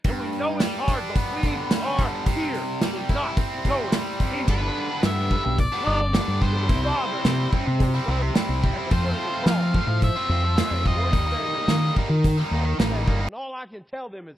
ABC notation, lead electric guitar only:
X:1
M:4/4
L:1/8
Q:1/4=108
K:Gmix
V:1 name="Lead electric guitar"
z8 | z8 | B2 e2 d3 c- | c3 z4 z |
c2 f2 e3 _e- | _e3 z4 z |]